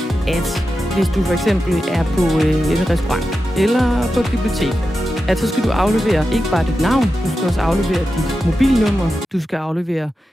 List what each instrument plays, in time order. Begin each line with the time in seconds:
0.09 analog synth bass D#1, clean electric guitar F3 G#3 C#4 F4, supersaw synth C#4 F4 G#4 F5 C#6, synth pluck G#4, kick, closed hi-hat, ride, tambourine
0.21 cross-stick, closed hi-hat, tambourine
0.33 analog synth bass D#1, supersaw synth C#4 F4 A#4, synth pluck A#4, open hi-hat
0.44 clean electric guitar F3 G#3 C#4 F4, closed hi-hat, tambourine
0.56 analog synth bass D#1, kick, clap, closed hi-hat, ride, tambourine
0.68 supersaw synth C#4 F4 B4, synth pluck B4, closed hi-hat, tambourine
0.79 analog synth bass D#1, open hi-hat
0.89 clean electric guitar F3 G#3 C#4 F4, supersaw synth C#4 F4 G#4, synth pluck G#4, closed hi-hat, tambourine
1.02 analog synth bass D#1, supersaw synth C#4 F4 G#4, synth pluck G#4, kick, closed hi-hat, ride, tambourine
1.14 cross-stick, closed hi-hat, tambourine
1.25 analog synth bass D#1, supersaw synth C#4 F4 G#4, synth pluck G#4, open hi-hat
1.37 closed hi-hat, tambourine
1.48 analog synth bass D#2, kick, clap, closed hi-hat, ride, tambourine
1.60 supersaw synth C#4 F4 G#4, synth pluck G#4, closed hi-hat, tambourine
1.71 analog synth bass D#2, open hi-hat
1.83 supersaw synth C#4 F4 G#4, synth pluck G#4, closed hi-hat, tambourine
1.94 analog synth bass D#1, clean electric guitar F#3 A#3 C#4 F#4, supersaw synth C#4 F#4 A#4 F#5, synth pluck A#4, kick, closed hi-hat, ride, tambourine
2.06 cross-stick, closed hi-hat, tambourine
2.18 analog synth bass D#1, supersaw synth C#4 F#4 C#5, synth pluck C#5, open hi-hat
2.28 clean electric guitar F#3 A#3 C#4 F#4, closed hi-hat, tambourine
2.41 analog synth bass D#1, kick, clap, closed hi-hat, ride, tambourine
2.52 supersaw synth C#4 F#4 D#5, synth pluck D#5, closed hi-hat, tambourine
2.64 analog synth bass D#1, open hi-hat
2.74 clean electric guitar F#3 A#3 C#4 F#4, supersaw synth C#4 F#4 A#4, synth pluck A#4, closed hi-hat, tambourine
2.87 analog synth bass D#1, supersaw synth C#4 F#4 G#4, synth pluck G#4, kick, closed hi-hat, ride, tambourine
2.98 cross-stick, clap, closed hi-hat, tambourine
3.10 analog synth bass D#1, supersaw synth C#4 F#4 A#4, synth pluck A#4, open hi-hat
3.21 closed hi-hat, tambourine
3.33 analog synth bass D#2, kick, clap, closed hi-hat, ride, tambourine
3.44 supersaw synth C#4 F#4 A#4, synth pluck A#4, closed hi-hat, tambourine
3.56 analog synth bass D#2, open hi-hat
3.68 supersaw synth C#4 F#4 A#4, synth pluck A#4, closed hi-hat, tambourine
3.79 analog synth bass D#1, clean electric guitar F#3 A#3 D#4 F#4, supersaw synth D#4 F#4 A#4 D#6, synth pluck A#4, kick, closed hi-hat, ride, tambourine
3.91 cross-stick, closed hi-hat, tambourine
4.02 analog synth bass D#1, supersaw synth D#4 F#4 C#5, synth pluck C#5, open hi-hat
4.13 clean electric guitar F#3 A#3 D#4 F#4, closed hi-hat, tambourine
4.25 analog synth bass D#1, kick, clap, closed hi-hat, ride, tambourine
4.37 supersaw synth D#4 F#4 D#5, synth pluck D#5, closed hi-hat, tambourine
4.48 analog synth bass D#1, open hi-hat
4.59 clean electric guitar F#3 A#3 D#4 F#4, supersaw synth D#4 F#4 A#4, synth pluck A#4, closed hi-hat, tambourine
4.71 analog synth bass D#1, supersaw synth D#4 F#4 G#4, synth pluck G#4, kick, closed hi-hat, ride, tambourine
4.83 cross-stick, closed hi-hat, tambourine
4.94 analog synth bass D#1, supersaw synth D#4 F#4 A#4, synth pluck A#4, open hi-hat
5.06 closed hi-hat, tambourine
5.18 analog synth bass D#2, kick, clap, closed hi-hat, ride, tambourine
5.29 supersaw synth D#4 F#4 A#4, synth pluck A#4, closed hi-hat, tambourine
5.41 analog synth bass D#2, open hi-hat
5.52 supersaw synth D#4 F#4 A#4, synth pluck A#4, closed hi-hat, tambourine
5.63 analog synth bass D#1, clean electric guitar F#3 B3 D#4 F#4, supersaw synth B3 D#4 F#4 B4, synth pluck F#4, kick, closed hi-hat, ride, tambourine
5.75 cross-stick, closed hi-hat, tambourine
5.87 analog synth bass D#1, supersaw synth B3 D#4 G#4, synth pluck G#4, open hi-hat
5.98 clean electric guitar F#3 B3 D#4 F#4, closed hi-hat, tambourine
6.10 analog synth bass D#1, kick, clap, closed hi-hat, ride, tambourine
6.21 supersaw synth B3 D#4 B4, synth pluck B4, closed hi-hat, tambourine
6.33 analog synth bass D#1, open hi-hat
6.43 clean electric guitar F#3 B3 D#4 F#4, supersaw synth B3 D#4 F#4, synth pluck F#4, closed hi-hat, tambourine
6.56 analog synth bass D#1, supersaw synth B3 D#4 F#4, synth pluck F#4, kick, closed hi-hat, ride, tambourine
6.68 cross-stick, clap, closed hi-hat, tambourine
6.79 analog synth bass D#1, supersaw synth B3 D#4 F#4, synth pluck F#4, open hi-hat
6.91 closed hi-hat, tambourine
7.02 analog synth bass D#2, kick, clap, closed hi-hat, ride, tambourine
7.14 supersaw synth B3 D#4 F#4, synth pluck F#4, closed hi-hat, tambourine
7.25 analog synth bass D#2, open hi-hat
7.37 supersaw synth B3 D#4 F#4, synth pluck F#4, closed hi-hat, tambourine
7.48 analog synth bass D#1, clean electric guitar F3 G#3 C#4 F4, supersaw synth C#4 F4 G#4 F5 C#6, synth pluck G#4, kick, closed hi-hat, ride, tambourine
7.60 cross-stick, closed hi-hat, tambourine
7.71 analog synth bass D#1, supersaw synth C#4 F4 A#4, synth pluck A#4, open hi-hat
7.82 clean electric guitar F3 G#3 C#4 F4, closed hi-hat, tambourine
7.95 analog synth bass D#1, kick, clap, closed hi-hat, ride, tambourine
8.06 supersaw synth C#4 F4 B4, synth pluck B4, closed hi-hat, tambourine
8.18 analog synth bass D#1, open hi-hat
8.28 clean electric guitar F3 G#3 C#4 F4, supersaw synth C#4 F4 G#4, synth pluck G#4, closed hi-hat, tambourine
8.41 analog synth bass D#1, supersaw synth C#4 F4 G#4, synth pluck G#4, kick, closed hi-hat, ride, tambourine
8.52 cross-stick, closed hi-hat, tambourine
8.64 analog synth bass D#1, supersaw synth C#4 F4 G#4, synth pluck G#4, open hi-hat
8.75 closed hi-hat, tambourine
8.87 analog synth bass D#2, kick, clap, closed hi-hat, ride, tambourine
8.98 supersaw synth C#4 F4 G#4, synth pluck G#4, closed hi-hat, tambourine
9.10 analog synth bass D#2, open hi-hat
9.21 supersaw synth C#4 F4 G#4, synth pluck G#4, closed hi-hat, tambourine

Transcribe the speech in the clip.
at hvis du for eksempel er på øh, en restaurant eller på et bibliotek, at så skal du aflevere ikke bare dit navn, du skal også aflevere dit mobilnummer, du skal aflevere